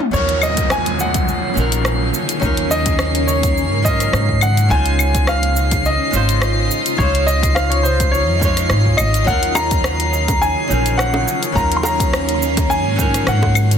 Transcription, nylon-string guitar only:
0.11 1.52 F#3 medium
0.11 1.53 C#4 medium
0.11 1.54 D#4 medium
0.16 1.54 F3 medium
0.16 1.55 A#4 medium
1.54 2.39 F3 medium
1.54 2.38 F#3 medium
1.54 2.38 C#4 medium
1.54 2.39 D#4 medium
1.59 2.40 A#4 medium
2.40 3.80 F#3 medium
2.40 3.81 C#4 medium
2.40 3.82 D#4 medium
2.40 3.82 F4 medium
2.45 3.83 A#4 medium
3.83 4.66 F#3 medium
3.83 4.67 C#4 medium
3.83 4.68 D#4 medium
3.83 4.68 F4 medium
3.88 4.69 A#4 medium
4.69 6.09 G#3 medium
4.69 6.10 C#4 medium
4.69 6.11 D#4 medium
4.73 6.11 F4 medium
4.73 6.12 C5 loud
6.11 6.95 G#3 medium
6.11 6.95 C#4 medium
6.11 6.96 D#4 medium
6.11 6.97 F4 medium
6.16 6.97 C5 medium
6.97 8.38 G#3 medium
6.97 8.38 C#4 medium
6.97 8.39 D#4 medium
7.01 8.40 F4 medium
7.01 8.40 C5 medium
8.40 9.23 G#3 medium
8.40 9.24 C#4 medium
8.40 9.25 D#4 medium
8.44 9.25 F4 medium
8.44 9.26 C#5 medium
9.24 10.66 F#3 medium
9.24 10.66 C#4 medium
9.24 10.67 D#4 medium
9.29 10.68 F4 medium
9.29 10.68 A#4 medium
10.68 11.52 F3 medium
10.68 11.51 F#3 medium
10.68 11.52 C#4 medium
10.68 11.53 D#4 medium
10.72 11.54 A#4 medium
11.52 12.94 F#3 medium
11.52 12.95 C#4 medium
11.52 12.95 D#4 medium
11.56 12.96 F4 medium
11.56 12.97 A#4 medium
12.96 13.77 F#3 medium
12.96 13.77 C#4 medium
12.96 13.77 D#4 medium
13.00 13.77 F3 medium
13.00 13.77 A#4 medium

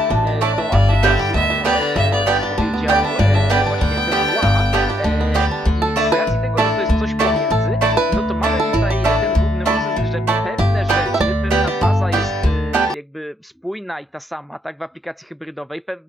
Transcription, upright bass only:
0.10 0.53 A1 medium
0.72 1.15 G1 medium
1.34 1.77 D2 medium
1.96 2.38 G1 medium
2.58 3.00 D2 medium
3.19 3.62 G1 medium
3.81 4.24 D2 medium
4.43 4.85 G1 medium
5.04 5.47 D2 medium
5.66 6.08 D2 medium
6.27 6.70 A1 medium
6.89 7.32 D2 medium
7.51 7.93 A1 medium
8.12 8.55 D2 medium
8.74 9.16 A1 medium
9.35 9.78 D2 medium
9.97 10.39 A1 medium
10.58 11.01 G1 medium
11.20 11.63 D2 medium
11.82 12.24 G1 medium
12.43 12.86 D2 medium

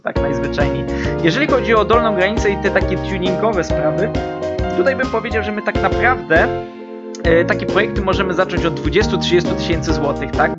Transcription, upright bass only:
0.17 0.54 A#1 medium
0.61 0.84 C2 medium
0.88 1.02 C#2 medium
1.05 1.43 D2 medium
1.49 1.72 C#2 medium
1.76 1.91 D2 medium
1.93 2.31 D#2 medium
2.37 2.75 C#2 medium
2.81 3.19 C2 medium
3.25 3.49 C#2 medium
3.53 3.67 D2 medium
3.70 4.08 D#2 medium
4.15 4.52 F2 medium
4.59 4.97 F#2 medium
5.03 5.26 D#2 medium
5.30 5.44 E2 medium
5.76 5.87 F1 medium
5.92 6.11 F1 medium
6.36 6.55 F1 medium
7.25 7.62 A#1 medium
7.70 8.07 C#2 medium
8.13 8.51 D2 medium
8.57 8.81 C#2 medium
8.85 8.99 D2 medium
9.01 9.39 D#2 medium
9.47 9.70 C#2 medium
9.73 9.87 C2 medium
9.89 10.27 A#1 medium
10.34 10.54 C#2 medium

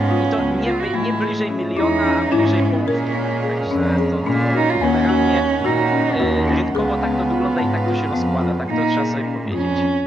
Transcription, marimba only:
0.11 0.31 F4 medium
0.38 0.58 B3 medium
0.66 0.86 F4 medium
0.94 1.14 A3 medium
1.22 1.41 G#4 medium
1.49 1.69 C#4 medium
1.77 1.97 E4 medium
2.04 2.24 C#4 medium
2.32 2.52 E4 medium
2.60 2.80 C#4 medium
2.88 3.08 A#4 medium
3.15 3.35 C#4 medium
3.43 3.63 G#4 medium
3.71 3.91 C#4 medium
3.98 4.18 G#4 medium
4.26 4.46 C#4 medium
4.54 4.74 F#4 medium
4.81 5.01 A#3 medium
5.09 5.29 F#4 medium
5.37 5.57 C#4 medium
5.65 5.84 F#4 medium
5.92 6.12 C#4 medium
6.20 6.40 F#4 medium
6.48 6.68 C#4 medium
6.75 6.95 G#4 medium
7.03 7.23 B3 medium
7.30 7.50 F4 medium
7.58 7.78 B3 medium
7.86 8.06 F4 medium
8.13 8.33 B3 medium
8.41 8.61 F4 medium
8.69 8.89 A#3 medium
8.97 9.17 G#4 medium
9.25 9.45 C#4 medium
9.52 9.72 F4 medium
9.80 10.00 C#4 medium

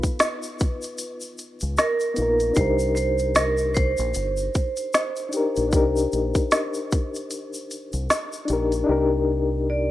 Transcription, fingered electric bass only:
1.63 1.76 C#2 medium
2.18 2.50 A#1 medium
2.57 3.94 C2 loud
3.99 4.12 A#1 medium
4.16 4.48 G1 medium
5.57 5.73 A#1 medium
5.73 6.05 C2 loud
6.13 6.32 A#1 medium
7.93 8.07 C2 medium
8.50 8.82 A#1 medium
8.89 9.91 C2 loud

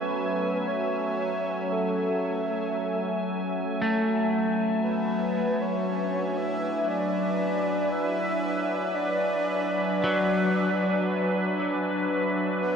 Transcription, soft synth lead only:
0.00 0.69 B4 loud
0.68 1.74 C#5 loud
1.72 3.81 A4 medium
4.82 5.63 B4 medium
5.62 6.39 C#5 loud
6.37 6.88 E5 loud
6.88 7.93 D5 loud
7.92 8.96 E5 loud
8.95 9.98 D5 loud
9.99 11.52 D5 loud
12.62 12.75 B4 medium

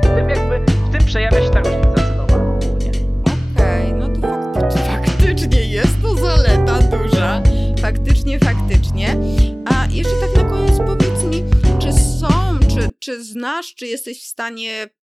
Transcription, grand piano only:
0.03 0.91 B3 medium
0.03 0.91 E4 medium
0.03 0.92 A4 medium
0.03 0.11 C#5 medium
0.10 0.95 D5 medium
1.31 1.59 B3 medium
1.31 1.59 E4 medium
1.31 1.59 A4 medium
1.31 1.59 C#5 medium
1.64 2.26 B3 medium
1.64 2.27 E4 medium
1.64 2.29 A4 medium
1.64 1.72 D#5 medium
1.71 2.33 E5 medium
2.28 3.33 B3 medium
2.28 3.33 E4 medium
2.28 2.37 G4 medium
2.28 3.34 C#5 medium
2.35 3.37 A4 medium
3.58 4.12 B3 medium
3.58 4.13 E4 medium
3.58 4.13 A4 medium
3.58 4.13 D5 medium
4.22 4.55 E3 medium
4.22 4.55 B3 medium
4.22 4.55 A4 medium
4.22 4.55 G5 medium
4.55 5.09 C#4 medium
4.55 5.10 F#4 medium
4.55 5.10 B4 medium
4.55 4.63 C#5 medium
4.55 4.61 D#5 medium
4.63 5.13 D#5 medium
4.76 4.87 G5 medium
4.88 5.18 A5 medium
5.20 6.45 G3 medium
5.20 6.45 D4 medium
5.20 6.45 F#4 medium
6.17 6.46 B4 medium
6.48 7.41 G3 medium
6.48 7.41 B3 medium
6.48 7.42 C#4 soft
6.48 6.70 F#4 medium
6.48 6.71 G4 loud
6.71 6.91 F#4 medium
6.92 7.14 A4 medium
7.14 8.71 C#5 medium
7.45 8.38 E3 medium
7.45 8.38 A3 soft
7.45 8.38 C#4 medium
9.06 10.31 G3 medium
9.06 10.32 A3 medium
9.06 10.32 D4 medium
10.04 10.34 B4 medium
10.35 11.28 G3 medium
10.35 11.29 D4 medium
10.35 11.29 F#4 medium
10.35 10.58 A4 loud
10.58 10.80 G4 medium
10.80 11.01 A4 medium
11.01 12.58 B4 medium
11.64 12.09 G3 medium
11.64 12.10 B3 medium
11.64 12.10 C#4 medium
11.64 12.10 F#4 medium
12.61 12.90 E3 soft
12.61 12.90 A3 soft
12.61 12.90 C#4 medium

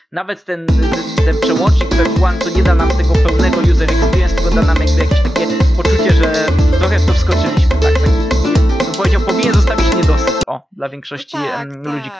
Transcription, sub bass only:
1.92 2.02 A1 loud
2.55 3.48 C2 medium
3.64 4.09 A1 loud
4.13 4.58 E1 loud
4.62 5.07 D2 medium
5.85 5.96 D2 loud
6.48 7.41 E2 medium
7.57 8.08 D2 loud
8.06 8.17 A1 medium
8.31 8.41 C2 medium
9.78 9.89 A1 medium

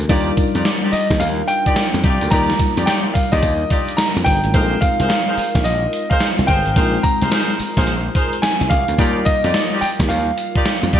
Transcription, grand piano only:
0.92 1.21 D#5 medium
1.20 1.26 F5 loud
1.48 2.34 G5 loud
2.31 2.89 A#5 loud
2.86 2.92 G5 loud
3.14 3.33 F5 medium
3.32 4.00 D#5 loud
3.97 4.26 A#5 loud
4.24 4.83 G5 loud
4.81 5.07 F5 loud
5.09 5.66 F5 loud
5.64 6.12 D#5 medium
6.10 6.49 F5 medium
6.47 7.05 G5 loud
7.03 7.55 A#5 loud
8.42 8.71 G#5 loud
8.70 9.27 F5 loud
9.25 9.83 D#5 loud
9.81 9.87 G5 loud
10.09 10.99 F5 medium

